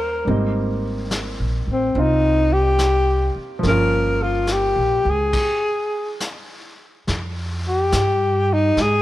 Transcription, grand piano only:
Already playing: G3 A#3 C#4 F4
0.25 G3 A#3 C4
0.30 D#4
1.96 C4 D#4 F4
3.59 F3 A#3
3.67 C#4 F4

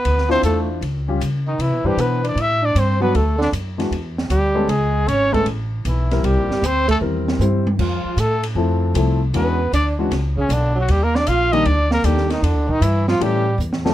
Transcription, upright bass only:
0.05 D2
0.43 E2
0.81 C#2
1.20 C#3
1.58 C3
1.72 B2
1.84 G2
1.97 B2
2.35 A2
2.75 G2
3.15 D2
3.52 F#2
3.91 E2
4.30 D2
4.67 C#2
5.07 G#1
5.46 A1
5.85 B1
6.24 C2
6.37 A#1
6.49 G1
6.62 D2
7.01 E2
7.39 G2
7.79 F2
8.05 muted upright bass stroke
8.16 A2
8.55 F2
8.94 C2
9.33 E2
9.72 D2
10.11 C#2
10.49 B1
10.89 D#2
11.27 A#1
11.66 D2
12.04 D#2
12.42 E2
12.55 D2
12.67 A#1
12.81 G2
13.20 A2
13.58 E2

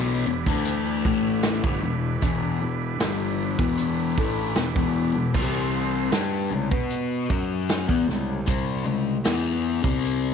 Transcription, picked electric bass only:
Already playing: B1
0.26 E1
0.46 D2
1.05 A1
1.64 G1
1.83 E1
2.22 E1
2.63 E1
3.00 G1
3.59 E1
4.18 A1
4.57 E1
4.76 E1
5.14 E1
5.35 C2
6.12 G2
6.50 C2
6.71 B2
7.30 F#2
7.89 E2
8.09 C2
8.48 C2
8.87 C2
9.26 E2
9.84 C2

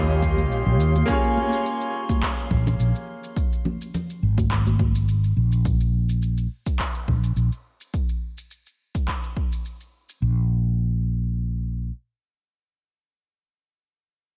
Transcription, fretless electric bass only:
Already playing: D#2
0.51 A#1
0.66 A#1
0.79 D#2
2.51 A#1
2.79 A#1
4.23 G#1
5.37 A#1
7.08 A#1
7.36 A#1
10.22 A#1

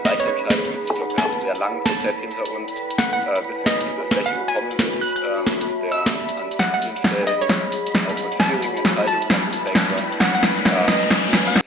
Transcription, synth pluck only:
0.05 D#5
0.20 C#5
0.28 C#5
1.18 A5
1.86 A5
2.98 F#5
3.13 F#5
3.66 D#5
4.26 F#5
4.48 G#5
5.01 F#6
5.16 F#6
5.92 E6
6.59 F#5
6.74 F#5
7.27 D#5
7.41 C#5
7.50 C#5
8.40 A5
9.07 A5
10.20 F#5
10.35 F#5
10.88 D#5
11.47 F#5

